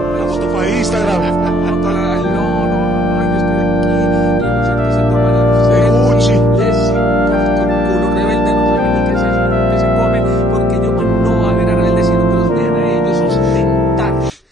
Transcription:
pipe organ
Already playing: C5
0.00 F1 F2 F3 A3 D4
0.34 A#4
0.71 A4
1.46 D5
2.23 G1 G2 F3 A#3 D4 G5
4.41 A#1 A#2 G3 A#3 D4 F5
4.78 E5
5.15 D5
6.59 A#1 A#2 G3 A#3 D4 E5
6.95 F5
7.32 G5
7.69 A5
8.77 A#1 A#2 G3 C4 G5
9.14 F5
9.51 E5
10.23 G4
10.99 A1 A2 F3 A3 C4 C5
12.49 D3 F3 A#3 D4 A#4
13.27 C2 C3 G3 C4 E4 A4
14.06 G4

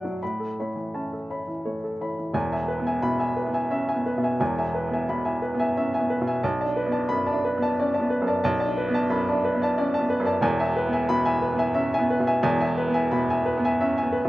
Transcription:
upright piano
Already playing: B2 F#3 A3 A4 D5 F#5 A5 F#6 D7
0.05 F#3
0.23 A2 B5
0.40 A4
0.60 A3 C#5 B5
0.76 E3
0.94 C#4 A5
1.13 A4
1.30 C#5 B5
1.47 E3
1.65 A3 C#5
1.84 A4
2.01 E3 C#5 B5
2.19 E3
2.34 E1 E2 G#5
2.52 E5 G#5
2.68 B4
2.80 B3
2.86 E5 G#5
3.02 B2 B5
3.19 E5 G#5
3.37 B4
3.47 B3
3.54 E5 G#5
3.70 C#4 E5
3.88 E5 G#5
3.94 B3
4.06 B4
4.18 B2
4.23 E5 G#5
4.40 E1 E2 G#5
4.58 E5 G#5
4.74 B4
4.89 B3
4.93 E5 G#5
5.09 B2 B5
5.25 E5 G#5
5.42 B4
5.54 B3
5.60 E5 G#5
5.77 C#4 E5
5.94 E5 G#5
5.99 B3
6.10 B4
6.21 B2
6.27 E5 G#5
6.43 B1 A5
6.61 D5 A5
6.65 D4
6.76 B4
6.86 B3
6.91 D5 A5
7.09 F#2 B5
7.26 D5 A5
7.33 D4
7.45 B4
7.58 B3
7.62 D5 A5
7.80 C#4 D5
7.94 D5 A5
8.00 B3
8.10 B4
8.22 F#2
8.27 D5 A5
8.44 B1 A5
8.59 D5 A5
8.66 D4
8.77 B4
8.88 B3
8.94 D5 A5
9.10 F#2 B5
9.27 D5 A5
9.32 D4
9.45 B4
9.55 B3
9.62 D5 A5
9.78 C#4 D5
9.94 D5 A5
9.99 B3
10.10 B4
10.20 F#2
10.25 D5 A5
10.41 E1 E2 G#5
10.60 E5 G#5
10.76 B4
10.87 B3
10.93 E5 G#5
11.09 B2 B5
11.25 E5 G#5
11.42 B4
11.53 B3
11.58 E5 G#5
11.74 C#4 E5
11.93 E5 G#5
11.99 B3
12.10 B4
12.20 B2
12.27 E5 G#5
12.43 E1 E2 G#5
12.61 E5 G#5
12.78 B4
12.88 B3
12.94 E5 G#5
13.11 B2 B5
13.30 E5 G#5
13.46 B4
13.58 B3
13.65 E5 G#5
13.81 C#4 E5
13.97 E5 G#5
14.03 B3
14.13 B4
14.25 B2

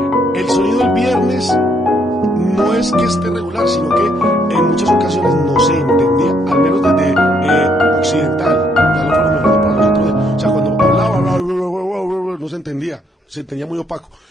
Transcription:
grand piano
Already playing: F#2 C#3 C#4 F#4 B4 C#5 B5 C#6
0.12 A#3 B4 B5
0.49 C#4 F#4 A#4 A#5
0.81 F#2 F#4 F#5
1.15 F#3 G#4 G#5
1.49 B3 D#4 F#4 F#5
1.86 B3 D#4 G#4 G#5
2.23 G#3
2.58 B3 D#4 D#5 D#6
2.93 F2 D5 D6
3.26 F3
3.58 B3 F4 C#5 C#6
3.91 B3 F4 D5 D6
4.21 G#3 C#5 C#6
4.55 B3 F4 B4 B5
4.85 F#2 G#5
4.89 G#4
5.22 C#3 A#4 A#5
5.56 A#3 C#4 B4 B5
5.89 A#3 C#4 A#4 A#5
6.22 F#3
6.51 A#3 C#4 C#5 C#6
6.84 F#2 D#5 D#6
7.16 F#3 F5 F6
7.48 A#3 D#4 F#5 F#6
7.80 A#3 D#4 F5 F6
8.14 D#3
8.45 A#3 D#4 D#5 D#6
8.76 G#1 F5 F6
9.10 D#2 D#5 D#6
9.44 G#3 D#4 C#5 C#6
9.78 G#3 D#4 D#5 D#6
10.13 C3
10.45 G#3 D#4
10.79 A#1 C#5 C#6
11.14 C#3

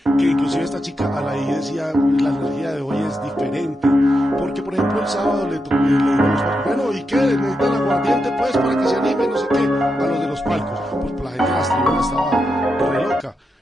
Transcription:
honky-tonk piano
0.06 C#2 C#3
0.52 G#3 C#4 F4
0.99 G#1 G#2
1.47 G#3 C#4 F4
1.94 C#2 C#3
2.41 G#3 C#4 F4
2.90 G#1 G#2
3.36 G#3 C#4 F4
3.83 C#2 C#3
4.32 G#3 C#4 F4
4.78 G#1 G#2
5.24 G#3 C#4 F4
5.71 C#2 C#3
6.19 G#1 G#2
6.66 G#3 C#4 F4
7.13 C#2 C#3
7.59 C#2 C#3 G#4 C#5
7.90 C#5 F5
8.07 G#3 C#4 F4 F5 G#5
8.39 C#5 F5
8.54 C2 C3 C5 D#5
8.85 F#4 A#4
9.03 G#3 D#4 G#4
9.19 F#4 A#4
9.34 G#4 C5
9.50 C#2 C#3 G#4 C#5
9.81 C#5 F5
9.98 F3 G#3 C#4
10.46 G#1 G#2
10.92 F3 G#3 C#4
11.39 F#1 F#2 C#5 F#5
11.70 F#5 A#5
11.86 F3 A#3 C#4 A#5 C#6
12.18 F#5 A#5
12.32 F1 F2 F5 G#5
12.63 C5 D#5
12.79 F3 C#4 F4 G#4 C#5
12.95 C5 D#5
13.10 C#5 F5

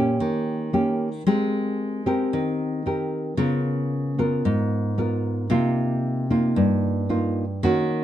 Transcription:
nylon-string guitar
Already playing: A#2 A#3 C#4 G4
0.20 D#3
0.73 A#3 C#4 G4
1.27 G#3 C4 G4 A#4
2.06 C4 G4 A#4
2.33 D#3
2.86 C4 G4 A#4
3.37 C#3 B3 F4 A#4
4.18 B3 F4 A#4
4.45 G#2
4.98 B3 F4 A#4
5.50 C3 A#3 D#4 F4
6.30 A#3 D#4 F4
6.56 G2
7.09 A#3 D#4 F4
7.63 D#3 A#3 C#4 F#4

